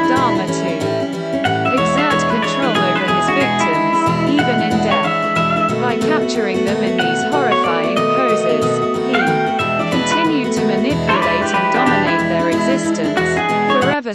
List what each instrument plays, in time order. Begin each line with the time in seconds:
Already playing: clean electric guitar E4
0.03 steel-string acoustic guitar E3 G#3 D4 E4
0.16 steel-string acoustic guitar E2 B2 E3 G#3 D4 E4
0.35 steel-string acoustic guitar E3 G#3 D4 E4
0.47 steel-string acoustic guitar A2 E3 G3 C#4 E4
0.68 steel-string acoustic guitar G3 C#4 E4
0.80 steel-string acoustic guitar A2 E3 G3 C#4 E4
1.00 steel-string acoustic guitar G3 C#4 E4
1.12 steel-string acoustic guitar E3 G3 C#4 E4
1.33 steel-string acoustic guitar G3 C#4 E4
1.45 steel-string acoustic guitar A2 E3 G3 C#4 E4, clean electric guitar F#5
1.65 steel-string acoustic guitar G3 C#4 E4, clean electric guitar E5
1.77 steel-string acoustic guitar E2 B2 E3 G#3 D4 E4, clean electric guitar C#5
1.97 steel-string acoustic guitar E3 G#3 D4 E4, clean electric guitar E5
2.10 steel-string acoustic guitar E2 B2 E3 G#3 D4 E4, clean electric guitar C#5
2.30 steel-string acoustic guitar E3 G#3 D4 E4, clean electric guitar B4
2.42 steel-string acoustic guitar E3 G#3 D4 E4, clean electric guitar C#5
2.62 steel-string acoustic guitar E3 G#3 D4 E4, clean electric guitar B4
2.74 steel-string acoustic guitar E2 B2 E3 G#3 D4 E4, clean electric guitar G#4
2.95 steel-string acoustic guitar E3 G#3 D4 E4, clean electric guitar B4
3.08 steel-string acoustic guitar E2 B2 E3 G#3 D4 E4, clean electric guitar G#4
3.28 steel-string acoustic guitar E3 G#3 D4 E4, clean electric guitar F#4
3.40 steel-string acoustic guitar E2 B2 E3 G#3 D4 E4, clean electric guitar G#4
3.60 steel-string acoustic guitar E3 G#3 D4 E4, clean electric guitar E4
3.73 steel-string acoustic guitar E3 G#3 D4 E4
3.93 steel-string acoustic guitar E3 G#3 D4 E4
4.06 steel-string acoustic guitar E2 B2 E3 G#3 D4 E4
4.26 steel-string acoustic guitar E3 G#3 D4 E4
4.38 steel-string acoustic guitar E2 B2 E3 G#3 D4 E4, clean electric guitar F#5
4.58 steel-string acoustic guitar E3 G#3 D4 E4
4.70 steel-string acoustic guitar E2 B2 E3 G#3 D4 E4
4.91 steel-string acoustic guitar E3 G#3 D4 E4, clean electric guitar C#5
5.03 steel-string acoustic guitar E3 G#3 D4 E4, clean electric guitar E5
5.22 steel-string acoustic guitar E3 G#3 D4 E4
5.35 steel-string acoustic guitar E2 B2 E3 G#3 D4 E4, clean electric guitar E5
5.56 steel-string acoustic guitar E3 G#3 D4 E4
5.68 steel-string acoustic guitar B2 D#3 A3 B3 F#4
5.89 steel-string acoustic guitar A3 B3 F#4
6.01 steel-string acoustic guitar B2 D#3 A3 B3 F#4
6.21 steel-string acoustic guitar A3 B3 F#4
6.33 steel-string acoustic guitar D#3 A3 B3 F#4
6.54 steel-string acoustic guitar A3 B3 F#4
6.66 steel-string acoustic guitar B2 D#3 A3 B3 F#4
6.87 steel-string acoustic guitar A3 B3 F#4
6.99 steel-string acoustic guitar B2 D#3 A3 B3 F#4, clean electric guitar F#5
7.20 steel-string acoustic guitar A3 B3 F#4
7.32 steel-string acoustic guitar B2 D#3 A3 B3 F#4
7.52 steel-string acoustic guitar A3 B3 F#4, clean electric guitar C#5
7.64 steel-string acoustic guitar D#3 A3 B3 F#4, clean electric guitar D5
7.83 steel-string acoustic guitar A3 B3 F#4
7.96 steel-string acoustic guitar B2 D#3 A3 B3 F#4, clean electric guitar D#5
8.17 steel-string acoustic guitar A3 B3 F#4
8.28 steel-string acoustic guitar B2 D#3 A3 B3 F#4
8.49 steel-string acoustic guitar A3 B3 F#4
8.61 steel-string acoustic guitar B2 D#3 A3 B3 F#4
8.82 steel-string acoustic guitar A3 B3 F#4
8.94 steel-string acoustic guitar D#3 A3 B3 F#4
9.14 steel-string acoustic guitar A3 B3 F#4, clean electric guitar G5
9.27 steel-string acoustic guitar B2 D#3 A3 B3 F#4
9.46 steel-string acoustic guitar A3 B3 F#4
9.59 steel-string acoustic guitar E2 B2 E3 G#3 D4 E4, clean electric guitar E5
9.79 steel-string acoustic guitar E3 G#3 D4 E4, clean electric guitar D5
9.91 steel-string acoustic guitar E2 B2 E3 G#3 D4 E4, clean electric guitar B4
10.12 steel-string acoustic guitar E3 G#3 D4 E4, clean electric guitar B4
10.25 steel-string acoustic guitar D#3 A3 B3 F#4
10.44 steel-string acoustic guitar A3 B3 F#4
10.56 steel-string acoustic guitar B2 D#3 A3 B3 F#4
10.77 steel-string acoustic guitar A3 B3 F#4
10.90 steel-string acoustic guitar E2 B2 E3 G#3 D4 E4
11.09 steel-string acoustic guitar E3 D4 E4, clean electric guitar B4 D5
11.21 steel-string acoustic guitar E2 B2 E3 G#3 D4 E4, clean electric guitar B4 D5
11.41 steel-string acoustic guitar E3 G#3 D4 E4, clean electric guitar G4 B4
11.54 steel-string acoustic guitar E3 G#3 D4 E4, clean electric guitar G4 B4
11.74 steel-string acoustic guitar E3 G#3 D4 E4, clean electric guitar D4 G4
11.86 steel-string acoustic guitar E2 B2 E3 G#3 D4 E4, clean electric guitar D4 G4
12.07 steel-string acoustic guitar E3 G#3 D4 E4, clean electric guitar E4
12.19 steel-string acoustic guitar E2 B2 E3 G#3 D4 E4
12.39 steel-string acoustic guitar E3 G#3 D4 E4
12.51 steel-string acoustic guitar E2 B2 E3 G#3 D4 E4
12.71 steel-string acoustic guitar E3 G#3 D4 E4
12.83 steel-string acoustic guitar E3 G#3 D4 E4
13.04 steel-string acoustic guitar E3 G#3 D4 E4
13.17 steel-string acoustic guitar E2 B2 E3 G#3 D4 E4, clean electric guitar F#4
13.36 steel-string acoustic guitar E3 G#3 D4 E4, clean electric guitar G#4
13.49 steel-string acoustic guitar E2 B2 E3 G#3 D4 E4
13.69 steel-string acoustic guitar E3 G#3 D4 E4, clean electric guitar C#5
13.81 steel-string acoustic guitar E2 B2 E3 G#3 D4 E4, clean electric guitar F#5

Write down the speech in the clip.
Dahmer to exert control over his victims, even in death. By capturing them in these horrifying poses, he continued to manipulate and dominate their existence, forever